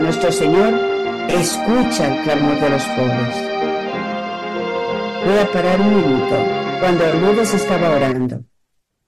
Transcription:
Already playing: F5
0.07 A#1 A#2 A#3 G4
0.24 A#2 F3
0.56 A#2 A#3
0.72 A#1 A#2 F3
0.88 A#2 D3
1.03 A#1 A#2 A#3 F4
1.19 A#2 F3
1.34 D#2 A#3 D#4 D#5 G5
1.50 D#2 G3
1.67 D#2 D#3
1.83 D#2 A#3
1.99 D#2 G3
2.15 D#2 D#3
2.31 D#2 A#3 C4
2.63 D#2 A#3
2.80 D#2 G3
3.12 D#2 A#3
3.28 D#2 G3 G4
3.45 D#2 D#3
3.60 D#2 A#3
3.76 D#2 G3
3.92 F1 F2 G#3 F4 C5 F5, taiko
4.09 F2 F3
4.25 F1 F2 C3
4.41 F2 G#3
4.56 F1 F2 F3 A#4
4.74 F2 C3
4.89 F1 F2 G#3, taiko
5.21 F1 F2 G#3 G#4
5.37 F2 F3
5.68 F2 G#3
5.84 F1 F2 F3 G4
6.01 F2 C3
6.16 F1 F2 G#3
6.32 F2 F3
6.49 C#2 C#3 G#3 F4 C#5
6.64 C#3 F3
6.80 C#2 C#3
6.97 C#3 G#3
7.12 C#2 C#3 F3 G#4
7.28 C#3
7.43 C#2 C#3 G#3
7.76 C#2 C#3 G#3 F4
7.93 C#3 F3

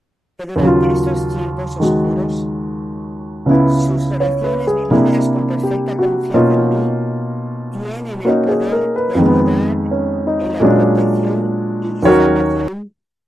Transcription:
0.56 D#2 C#3
0.63 F#3 F4
1.80 D#3 G#3 F#4
3.46 C#2 C#3 B3
3.50 E4
4.20 C#5
4.44 B4
4.67 G#4
4.91 C3 A#3 D4 E4
5.63 G4
5.99 F#4
6.34 B2 A#3 C#4 D#4 F4
8.25 A#3 C#4 D#4 F#4
8.49 G#4
8.72 A#4
8.96 B4
9.15 F2 D#3
9.22 G#3 B3
9.91 C#4
10.27 D#4
10.60 A#2 F#3 G#3 C#4
10.65 D4
12.02 D#2 D#3 F#3 C#5
12.07 C#4 F#4 A#4

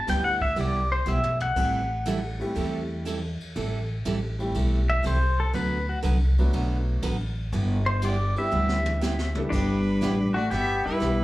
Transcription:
0.07 D2 G3 B3 D4 E4 G4 G5, snare, hi-hat pedal, ride
0.24 F#5
0.41 E5, kick
0.56 C2 G3 B3 E4 G4, ride
0.61 D5
0.92 C5
1.06 B1 G3 B3 E4 G4 E5, hi-hat pedal
1.24 floor tom
1.40 F#5, floor tom
1.56 A1 E3 G3 C4 E4 A4, kick, crash
2.06 E3 G3 C4 E4 A4, hi-hat pedal, ride
2.40 G3 A3 C4 E4 G4, ride
2.55 E2 E3 G3 C4 E4 A4, ride
3.05 E3 G3 C4 E4 A4, hi-hat pedal, ride
3.40 ride
3.56 A1 E3 G3 C4 E4 A4, ride
4.05 A1 E3 G3 C4 E4 A4, hi-hat pedal, ride
4.39 G3 A3 C4 E4 G4, ride
4.55 B1 E3 G3 C4 E4 A4, ride
4.90 E5
5.03 C2 E3 G3 C4 E4 A4 C5, hi-hat pedal, ride
5.40 A4
5.53 D2 D3 F#3 B3 F#4 B4, ride
5.89 F#4
6.03 C2 D3 F#3 B3 F#4 B4, hi-hat pedal, ride
6.38 F#3 A3 B3 D4 F#4, ride
6.53 B1 D3 F#3 B3 F#4 B4, ride
7.02 A1 D3 F#3 B3 F#4 B4, hi-hat pedal, ride
7.52 G1 G3 B3 E4 G4, ride
7.86 C5
8.02 G3 B3 E4 G4 D5, hi-hat pedal, ride
8.36 G3 B3 D4 E4 G4 E5, ride
8.51 D2 G3 B3 E4 G4, mid tom
8.69 snare
8.86 high tom
9.01 G3 B3 E4 G4, snare, hi-hat pedal
9.19 snare
9.35 G3 B3 D4 E4 A4, mid tom
9.50 G1 G3 B3 D4 E4 G4 B4, brush sweep, kick, snare, crash
10.01 A1 G3 B3 E4 G4, snare, hi-hat pedal
10.34 A3 F#4 D5
10.50 G1 G3 B3 E4 G4 E5, brush sweep, snare
10.86 G3 E4 B4, muted upright bass stroke
11.00 B1 G3 B3 D4 E4 G4, snare, hi-hat pedal

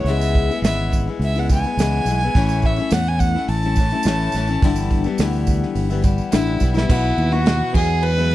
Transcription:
0.04 C#2 C#3 E5, open hi-hat
0.08 E3 G#3 B3 E4
0.21 tambourine
0.35 kick, tambourine
0.51 G#3 B3 E4, tambourine
0.62 G#1 C#3 E3 E5, snare, open hi-hat, tambourine
0.66 G#3 B3 E4
0.79 tambourine
0.92 kick, tambourine
1.07 G#3 B3 E4
1.19 C#2, open hi-hat
1.25 E5
1.36 G#3 B3 E4 F#5, tambourine
1.49 E3 G#3 B3 E4 G#5, kick, tambourine
1.64 G#3 B3 E4, tambourine
1.77 C#2 C#3 E3 G#3 B3, snare, open hi-hat, tambourine
1.81 E4
2.05 B1 E3 G#3, tambourine
2.10 B3 E4
2.21 B3 E4, tambourine
2.26 G#3
2.35 A1 A2 E3 A3 C#4 E4, kick, open hi-hat
2.49 tambourine
2.62 E5, kick, tambourine
2.76 C#4 E4, tambourine
2.81 A3
2.91 E2 A2 E3 A3 C#4 E4 F#5, snare, open hi-hat, tambourine
3.06 G#5, tambourine
3.20 F#5, kick, tambourine
3.35 A3 C#4 E4, snare
3.48 A1 A5, open hi-hat
3.62 A3 C#4 E4, tambourine
3.76 E3 A3 C#4, kick, tambourine
3.81 E4
3.91 A3 C#4 E4, tambourine
4.03 A1 A2 E3 A3, snare, open hi-hat, tambourine
4.07 C#4 E4
4.32 A1 E3 A3, tambourine
4.36 C#4 E4
4.47 C#4 E4, tambourine
4.51 A3
4.62 G1 G2 D3 E3 G3 B3 E4, kick, open hi-hat, tambourine
4.76 tambourine
4.91 kick, tambourine
5.04 E3 G3 B3 E4, tambourine
5.18 D2 G2 D3 E3 G3 B3 E4, snare, open hi-hat, tambourine
5.33 tambourine
5.47 kick, tambourine
5.62 snare
5.75 G1, open hi-hat, tambourine
5.90 E3 G3 B3 E4, tambourine
6.02 E3 G3 B3 E4, kick, tambourine
6.18 tambourine
6.32 A1 G2 D3 E3 G3 B3 E4, snare, open hi-hat, tambourine
6.47 tambourine
6.60 B1 E3 G3 B3 E4, kick, tambourine
6.74 E3 G3 B3 E4, snare, tambourine
6.88 B1 B2 E3 B3 E4 F#4 B4, kick, crash
7.17 D#2, crash
7.32 B3 E4 F#4
7.46 B2 E3 B3 E4 F#4, snare, crash
7.73 E2 F#3 G#3 B3 E4 F#4 G#4, kick, crash
7.78 B3 E4
8.03 B4, crash
8.17 F#3 G#3 B3 E4
8.31 crash

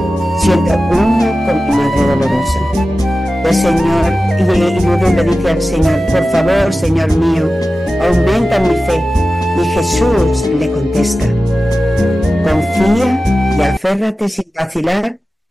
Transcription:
Already playing: F2 F3 G#3 C#4 D#4 G4 A#4 C#5 A#5
0.16 A#5, closed hi-hat, shaker
0.42 F2 G#3 C#4 D#4, cross-stick, closed hi-hat
0.68 F4 G#5, kick, closed hi-hat, shaker
0.93 D2 D3 A3 C4 F4 A4 D5 E5 A5, kick, closed hi-hat, shaker
1.19 A3 C4 F4 G5, cross-stick, closed hi-hat, shaker
1.44 closed hi-hat
1.70 A1 B5, closed hi-hat, shaker
1.96 G1 G2 F3 B3 D4 G4 D5, kick, closed hi-hat, shaker
2.21 B5, cross-stick, closed hi-hat, shaker
2.47 D2, closed hi-hat
2.73 G3 A#3 D#4 G4 A5, kick, closed hi-hat, shaker
2.99 C2 C3 A#3 D#4 C5 G5, kick, cross-stick, closed hi-hat, shaker
3.25 F5, closed hi-hat, shaker
3.50 G3 A#3 D#4 G5, cross-stick, closed hi-hat, shaker
3.76 G2 A#5, closed hi-hat, shaker
4.02 G2, kick, closed hi-hat, shaker
4.06 G5
4.28 A#4 D#5, closed hi-hat, shaker
4.53 G2 G3 A#3 D#4 F5, cross-stick, closed hi-hat
4.79 G5, kick, closed hi-hat, shaker
5.04 G1 G2 F3 A#3 C#4 F4 G4 A#4, kick, closed hi-hat, shaker
5.30 F3 A#3 C#4, cross-stick, closed hi-hat, shaker
5.56 C5, closed hi-hat
5.82 G2 E5, kick, closed hi-hat, shaker
6.07 C2 C3 E3 A#3 C#4 E4 G4 A#4, kick, closed hi-hat, shaker
6.32 E3 A#3 C#4, cross-stick, closed hi-hat, shaker
6.59 G2, closed hi-hat
6.84 kick, closed hi-hat, shaker
7.09 F2 F3 A#3 D#4 G#4 D#5, kick, cross-stick, closed hi-hat, shaker
7.35 A#4 C#5, closed hi-hat, shaker
7.61 cross-stick, closed hi-hat
7.86 C2 A#3 D#4 G#4 D#5, closed hi-hat, shaker
8.12 C2 C3, kick, closed hi-hat, shaker
8.38 C2 F5, closed hi-hat, shaker
8.64 A#3 D#4 G#4, cross-stick, closed hi-hat
8.89 C5 A5, closed hi-hat, shaker
9.15 F2 F3 C4 D#4 F4 A4 D#5, kick, closed hi-hat, shaker
9.41 cross-stick, closed hi-hat, shaker
9.66 closed hi-hat
9.92 C2 C4 D#4 A4, closed hi-hat, shaker
10.18 C2 C3, kick, closed hi-hat, shaker
10.43 C2 C4 D#4 A4, cross-stick, closed hi-hat, shaker
10.69 closed hi-hat
10.95 G#3 C#4 F4, shaker
11.19 A#1 A#2 A#3 G#4 A#4 C#5, kick, cross-stick, closed hi-hat, shaker
11.45 C#5, closed hi-hat, shaker
11.71 cross-stick, closed hi-hat, shaker
11.97 F2 G#3 C#4 F4, closed hi-hat, shaker
12.22 F2 F3 D#5, kick, closed hi-hat, shaker
12.48 F2 F5, closed hi-hat, shaker
12.74 G#3 C#4 F4, cross-stick, closed hi-hat
13.00 G5, shaker
13.25 C2 C3 G3 A#3 E4 G4 C5, kick, closed hi-hat, shaker
13.51 cross-stick, shaker

